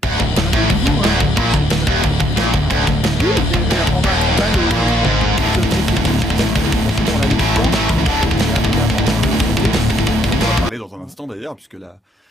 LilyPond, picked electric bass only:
\new Staff \with { instrumentName = "Picked electric bass" } { \clef bass \time 4/4 \key d \minor \tempo 4 = 179 d,,8 d,,8 d,,8 a,,8 d,,8 d,,8 d,,8 d,,8 | bes,,8 d,,8 d,,8 ees,,8 d,,8 d,,8 bes,,8 d,,8 | d,,8 d,,8 d,,8 a,,8 d,,8 d,,8 d,,8 d,,8 | ees,,4 f,,8 ees,,8 bes,,4 gis,,4 |
d,,4 d,,8 d,,8 d,,8 d,,8 a,,8 d,8 | d,,8 a,,8 d,,8 d,,8 a,,8 a,,8 a,,8 cis,8 | d,,4 d,,8 d,,8 d,,8 d,,8 a,,8 d,8 | d,,8 a,,8 d,,8 d,,8 d,,8 d,,8 bes,,8 f,8 | }